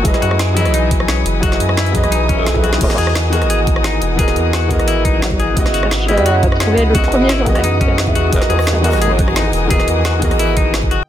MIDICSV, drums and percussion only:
0, 0, Header, 1, 2, 480
1, 0, Start_track
1, 0, Tempo, 344828
1, 70, Time_signature, 4, 2, 24, 8
1, 15355, End_track
2, 0, Start_track
2, 0, Title_t, "Drums"
2, 68, Note_on_c, 9, 36, 117
2, 69, Note_on_c, 9, 42, 102
2, 196, Note_off_c, 9, 42, 0
2, 196, Note_on_c, 9, 37, 36
2, 196, Note_on_c, 9, 38, 37
2, 196, Note_on_c, 9, 42, 40
2, 207, Note_off_c, 9, 36, 0
2, 310, Note_off_c, 9, 42, 0
2, 310, Note_on_c, 9, 42, 68
2, 335, Note_off_c, 9, 37, 0
2, 335, Note_off_c, 9, 38, 0
2, 434, Note_on_c, 9, 37, 53
2, 449, Note_off_c, 9, 42, 0
2, 549, Note_on_c, 9, 38, 115
2, 549, Note_on_c, 9, 42, 99
2, 573, Note_off_c, 9, 37, 0
2, 688, Note_off_c, 9, 38, 0
2, 688, Note_off_c, 9, 42, 0
2, 789, Note_on_c, 9, 42, 72
2, 912, Note_off_c, 9, 42, 0
2, 912, Note_on_c, 9, 37, 35
2, 912, Note_on_c, 9, 42, 42
2, 1028, Note_off_c, 9, 42, 0
2, 1028, Note_on_c, 9, 42, 97
2, 1051, Note_off_c, 9, 37, 0
2, 1167, Note_off_c, 9, 42, 0
2, 1269, Note_on_c, 9, 36, 105
2, 1269, Note_on_c, 9, 42, 72
2, 1394, Note_on_c, 9, 37, 55
2, 1408, Note_off_c, 9, 36, 0
2, 1408, Note_off_c, 9, 42, 0
2, 1509, Note_on_c, 9, 38, 110
2, 1509, Note_on_c, 9, 42, 94
2, 1533, Note_off_c, 9, 37, 0
2, 1648, Note_off_c, 9, 38, 0
2, 1648, Note_off_c, 9, 42, 0
2, 1751, Note_on_c, 9, 42, 69
2, 1890, Note_off_c, 9, 42, 0
2, 1989, Note_on_c, 9, 36, 121
2, 1991, Note_on_c, 9, 42, 105
2, 2117, Note_off_c, 9, 42, 0
2, 2117, Note_on_c, 9, 37, 36
2, 2117, Note_on_c, 9, 38, 37
2, 2117, Note_on_c, 9, 42, 40
2, 2128, Note_off_c, 9, 36, 0
2, 2231, Note_off_c, 9, 42, 0
2, 2231, Note_on_c, 9, 42, 72
2, 2256, Note_off_c, 9, 37, 0
2, 2256, Note_off_c, 9, 38, 0
2, 2354, Note_on_c, 9, 37, 55
2, 2370, Note_off_c, 9, 42, 0
2, 2469, Note_on_c, 9, 38, 112
2, 2469, Note_on_c, 9, 42, 96
2, 2494, Note_off_c, 9, 37, 0
2, 2594, Note_off_c, 9, 42, 0
2, 2594, Note_on_c, 9, 42, 38
2, 2608, Note_off_c, 9, 38, 0
2, 2710, Note_off_c, 9, 42, 0
2, 2710, Note_on_c, 9, 42, 72
2, 2711, Note_on_c, 9, 36, 61
2, 2834, Note_off_c, 9, 42, 0
2, 2834, Note_on_c, 9, 37, 35
2, 2834, Note_on_c, 9, 42, 40
2, 2850, Note_off_c, 9, 36, 0
2, 2951, Note_off_c, 9, 42, 0
2, 2951, Note_on_c, 9, 42, 102
2, 2973, Note_off_c, 9, 37, 0
2, 3090, Note_off_c, 9, 42, 0
2, 3191, Note_on_c, 9, 36, 105
2, 3191, Note_on_c, 9, 42, 71
2, 3330, Note_off_c, 9, 42, 0
2, 3331, Note_off_c, 9, 36, 0
2, 3431, Note_on_c, 9, 38, 112
2, 3431, Note_on_c, 9, 42, 102
2, 3556, Note_on_c, 9, 36, 60
2, 3570, Note_off_c, 9, 38, 0
2, 3570, Note_off_c, 9, 42, 0
2, 3671, Note_on_c, 9, 42, 72
2, 3696, Note_off_c, 9, 36, 0
2, 3796, Note_on_c, 9, 38, 79
2, 3810, Note_off_c, 9, 42, 0
2, 3910, Note_on_c, 9, 42, 108
2, 3910, Note_on_c, 9, 49, 80
2, 3912, Note_on_c, 9, 36, 124
2, 3935, Note_off_c, 9, 38, 0
2, 4036, Note_off_c, 9, 42, 0
2, 4036, Note_on_c, 9, 37, 37
2, 4036, Note_on_c, 9, 38, 37
2, 4036, Note_on_c, 9, 42, 41
2, 4049, Note_off_c, 9, 49, 0
2, 4051, Note_off_c, 9, 36, 0
2, 4149, Note_off_c, 9, 42, 0
2, 4149, Note_on_c, 9, 42, 71
2, 4175, Note_off_c, 9, 37, 0
2, 4175, Note_off_c, 9, 38, 0
2, 4274, Note_on_c, 9, 37, 58
2, 4289, Note_off_c, 9, 42, 0
2, 4391, Note_on_c, 9, 38, 121
2, 4391, Note_on_c, 9, 42, 100
2, 4413, Note_off_c, 9, 37, 0
2, 4530, Note_off_c, 9, 38, 0
2, 4530, Note_off_c, 9, 42, 0
2, 4630, Note_on_c, 9, 42, 72
2, 4755, Note_off_c, 9, 42, 0
2, 4755, Note_on_c, 9, 37, 37
2, 4755, Note_on_c, 9, 42, 41
2, 4871, Note_off_c, 9, 42, 0
2, 4871, Note_on_c, 9, 42, 96
2, 4894, Note_off_c, 9, 37, 0
2, 5010, Note_off_c, 9, 42, 0
2, 5111, Note_on_c, 9, 36, 108
2, 5111, Note_on_c, 9, 42, 69
2, 5236, Note_on_c, 9, 37, 59
2, 5250, Note_off_c, 9, 36, 0
2, 5250, Note_off_c, 9, 42, 0
2, 5350, Note_on_c, 9, 38, 123
2, 5350, Note_on_c, 9, 42, 97
2, 5375, Note_off_c, 9, 37, 0
2, 5489, Note_off_c, 9, 38, 0
2, 5489, Note_off_c, 9, 42, 0
2, 5590, Note_on_c, 9, 42, 70
2, 5729, Note_off_c, 9, 42, 0
2, 5831, Note_on_c, 9, 36, 121
2, 5831, Note_on_c, 9, 42, 102
2, 5956, Note_off_c, 9, 42, 0
2, 5956, Note_on_c, 9, 37, 39
2, 5956, Note_on_c, 9, 38, 38
2, 5956, Note_on_c, 9, 42, 40
2, 5970, Note_off_c, 9, 36, 0
2, 6072, Note_off_c, 9, 42, 0
2, 6072, Note_on_c, 9, 42, 69
2, 6095, Note_off_c, 9, 37, 0
2, 6095, Note_off_c, 9, 38, 0
2, 6211, Note_off_c, 9, 42, 0
2, 6310, Note_on_c, 9, 38, 125
2, 6310, Note_on_c, 9, 42, 94
2, 6449, Note_off_c, 9, 38, 0
2, 6449, Note_off_c, 9, 42, 0
2, 6549, Note_on_c, 9, 36, 64
2, 6551, Note_on_c, 9, 42, 69
2, 6675, Note_off_c, 9, 42, 0
2, 6675, Note_on_c, 9, 37, 36
2, 6675, Note_on_c, 9, 42, 38
2, 6689, Note_off_c, 9, 36, 0
2, 6788, Note_off_c, 9, 42, 0
2, 6788, Note_on_c, 9, 42, 92
2, 6814, Note_off_c, 9, 37, 0
2, 6927, Note_off_c, 9, 42, 0
2, 7029, Note_on_c, 9, 36, 111
2, 7031, Note_on_c, 9, 42, 69
2, 7168, Note_off_c, 9, 36, 0
2, 7170, Note_off_c, 9, 42, 0
2, 7271, Note_on_c, 9, 38, 127
2, 7271, Note_on_c, 9, 42, 98
2, 7394, Note_on_c, 9, 36, 66
2, 7410, Note_off_c, 9, 38, 0
2, 7410, Note_off_c, 9, 42, 0
2, 7511, Note_on_c, 9, 42, 67
2, 7533, Note_off_c, 9, 36, 0
2, 7650, Note_off_c, 9, 42, 0
2, 7749, Note_on_c, 9, 36, 127
2, 7751, Note_on_c, 9, 42, 99
2, 7876, Note_off_c, 9, 42, 0
2, 7876, Note_on_c, 9, 37, 36
2, 7876, Note_on_c, 9, 38, 41
2, 7876, Note_on_c, 9, 42, 35
2, 7888, Note_off_c, 9, 36, 0
2, 7991, Note_off_c, 9, 42, 0
2, 7991, Note_on_c, 9, 42, 64
2, 8015, Note_off_c, 9, 37, 0
2, 8015, Note_off_c, 9, 38, 0
2, 8115, Note_on_c, 9, 37, 59
2, 8130, Note_off_c, 9, 42, 0
2, 8231, Note_on_c, 9, 38, 127
2, 8231, Note_on_c, 9, 42, 95
2, 8255, Note_off_c, 9, 37, 0
2, 8370, Note_off_c, 9, 38, 0
2, 8370, Note_off_c, 9, 42, 0
2, 8470, Note_on_c, 9, 42, 69
2, 8596, Note_off_c, 9, 42, 0
2, 8596, Note_on_c, 9, 37, 36
2, 8596, Note_on_c, 9, 42, 38
2, 8711, Note_off_c, 9, 42, 0
2, 8711, Note_on_c, 9, 42, 92
2, 8735, Note_off_c, 9, 37, 0
2, 8850, Note_off_c, 9, 42, 0
2, 8950, Note_on_c, 9, 36, 115
2, 8952, Note_on_c, 9, 42, 65
2, 9077, Note_on_c, 9, 37, 59
2, 9089, Note_off_c, 9, 36, 0
2, 9091, Note_off_c, 9, 42, 0
2, 9191, Note_on_c, 9, 38, 127
2, 9191, Note_on_c, 9, 42, 90
2, 9217, Note_off_c, 9, 37, 0
2, 9330, Note_off_c, 9, 38, 0
2, 9330, Note_off_c, 9, 42, 0
2, 9431, Note_on_c, 9, 42, 65
2, 9571, Note_off_c, 9, 42, 0
2, 9670, Note_on_c, 9, 36, 127
2, 9670, Note_on_c, 9, 42, 92
2, 9796, Note_off_c, 9, 42, 0
2, 9796, Note_on_c, 9, 37, 36
2, 9796, Note_on_c, 9, 38, 40
2, 9796, Note_on_c, 9, 42, 36
2, 9809, Note_off_c, 9, 36, 0
2, 9911, Note_off_c, 9, 42, 0
2, 9911, Note_on_c, 9, 42, 63
2, 9936, Note_off_c, 9, 37, 0
2, 9936, Note_off_c, 9, 38, 0
2, 10050, Note_off_c, 9, 42, 0
2, 10151, Note_on_c, 9, 38, 124
2, 10151, Note_on_c, 9, 42, 90
2, 10290, Note_off_c, 9, 38, 0
2, 10290, Note_off_c, 9, 42, 0
2, 10390, Note_on_c, 9, 36, 63
2, 10390, Note_on_c, 9, 42, 67
2, 10515, Note_off_c, 9, 42, 0
2, 10515, Note_on_c, 9, 37, 35
2, 10515, Note_on_c, 9, 42, 37
2, 10530, Note_off_c, 9, 36, 0
2, 10630, Note_off_c, 9, 42, 0
2, 10630, Note_on_c, 9, 42, 92
2, 10654, Note_off_c, 9, 37, 0
2, 10770, Note_off_c, 9, 42, 0
2, 10870, Note_on_c, 9, 36, 114
2, 10872, Note_on_c, 9, 42, 65
2, 11009, Note_off_c, 9, 36, 0
2, 11011, Note_off_c, 9, 42, 0
2, 11111, Note_on_c, 9, 38, 126
2, 11111, Note_on_c, 9, 42, 90
2, 11235, Note_on_c, 9, 36, 64
2, 11250, Note_off_c, 9, 38, 0
2, 11250, Note_off_c, 9, 42, 0
2, 11351, Note_on_c, 9, 42, 63
2, 11374, Note_off_c, 9, 36, 0
2, 11490, Note_off_c, 9, 42, 0
2, 11589, Note_on_c, 9, 42, 99
2, 11590, Note_on_c, 9, 36, 123
2, 11715, Note_off_c, 9, 42, 0
2, 11715, Note_on_c, 9, 37, 34
2, 11715, Note_on_c, 9, 38, 38
2, 11715, Note_on_c, 9, 42, 36
2, 11729, Note_off_c, 9, 36, 0
2, 11831, Note_off_c, 9, 42, 0
2, 11831, Note_on_c, 9, 42, 65
2, 11854, Note_off_c, 9, 37, 0
2, 11854, Note_off_c, 9, 38, 0
2, 11955, Note_on_c, 9, 37, 52
2, 11970, Note_off_c, 9, 42, 0
2, 12068, Note_on_c, 9, 38, 127
2, 12068, Note_on_c, 9, 42, 93
2, 12095, Note_off_c, 9, 37, 0
2, 12208, Note_off_c, 9, 38, 0
2, 12208, Note_off_c, 9, 42, 0
2, 12309, Note_on_c, 9, 42, 67
2, 12434, Note_off_c, 9, 42, 0
2, 12434, Note_on_c, 9, 37, 35
2, 12434, Note_on_c, 9, 42, 38
2, 12550, Note_off_c, 9, 42, 0
2, 12550, Note_on_c, 9, 42, 92
2, 12574, Note_off_c, 9, 37, 0
2, 12689, Note_off_c, 9, 42, 0
2, 12789, Note_on_c, 9, 36, 113
2, 12791, Note_on_c, 9, 42, 63
2, 12915, Note_on_c, 9, 37, 54
2, 12929, Note_off_c, 9, 36, 0
2, 12930, Note_off_c, 9, 42, 0
2, 13030, Note_on_c, 9, 38, 120
2, 13030, Note_on_c, 9, 42, 91
2, 13054, Note_off_c, 9, 37, 0
2, 13169, Note_off_c, 9, 38, 0
2, 13169, Note_off_c, 9, 42, 0
2, 13269, Note_on_c, 9, 42, 62
2, 13408, Note_off_c, 9, 42, 0
2, 13509, Note_on_c, 9, 42, 98
2, 13510, Note_on_c, 9, 36, 120
2, 13636, Note_off_c, 9, 42, 0
2, 13636, Note_on_c, 9, 37, 36
2, 13636, Note_on_c, 9, 38, 36
2, 13636, Note_on_c, 9, 42, 37
2, 13649, Note_off_c, 9, 36, 0
2, 13749, Note_off_c, 9, 42, 0
2, 13749, Note_on_c, 9, 42, 64
2, 13775, Note_off_c, 9, 37, 0
2, 13775, Note_off_c, 9, 38, 0
2, 13888, Note_off_c, 9, 42, 0
2, 13988, Note_on_c, 9, 38, 119
2, 13988, Note_on_c, 9, 42, 97
2, 14128, Note_off_c, 9, 38, 0
2, 14128, Note_off_c, 9, 42, 0
2, 14227, Note_on_c, 9, 42, 70
2, 14230, Note_on_c, 9, 36, 64
2, 14354, Note_off_c, 9, 42, 0
2, 14354, Note_on_c, 9, 37, 33
2, 14354, Note_on_c, 9, 42, 38
2, 14369, Note_off_c, 9, 36, 0
2, 14468, Note_off_c, 9, 42, 0
2, 14468, Note_on_c, 9, 42, 95
2, 14493, Note_off_c, 9, 37, 0
2, 14608, Note_off_c, 9, 42, 0
2, 14709, Note_on_c, 9, 42, 66
2, 14710, Note_on_c, 9, 36, 103
2, 14848, Note_off_c, 9, 42, 0
2, 14849, Note_off_c, 9, 36, 0
2, 14947, Note_on_c, 9, 38, 120
2, 14947, Note_on_c, 9, 42, 95
2, 15075, Note_on_c, 9, 36, 62
2, 15086, Note_off_c, 9, 38, 0
2, 15086, Note_off_c, 9, 42, 0
2, 15189, Note_on_c, 9, 42, 66
2, 15214, Note_off_c, 9, 36, 0
2, 15328, Note_off_c, 9, 42, 0
2, 15355, End_track
0, 0, End_of_file